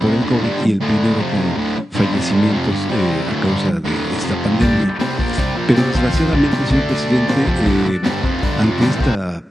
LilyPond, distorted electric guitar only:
\new Staff \with { instrumentName = "Distorted electric guitar" } { \clef bass \time 4/4 \key g \major \tempo 4 = 157 <c g c'>8 <d, a, d>8 <g, d g>8 r8 <d, a, d>4 <f, c f>4 | <d, a, d>8 r8 <g, d g>8 <f, c f>8 <g, d g>8 <f, c f>8 <g, d g>8 <c g c'>8~ | <c g c'>8 <d, a, d>8 <g, d g>8 r8 <d, a, d>4 <f, c f>4 | <g, d g>8 r8 <c g c'>8 <bes, f bes>8 <c g c'>8 <bes, f bes>8 <c g c'>8 <f c' f'>8~ |
<f c' f'>8 <g, d g>8 <c g c'>8 <d a d'>4. <bes, f bes>8 <f, c f>8 | <d, a, d>8 r8 <g, d g>8 <f, c f>8 <g, d g>8 <f, c f>8 <g, d g>8 <c g c'>8 | }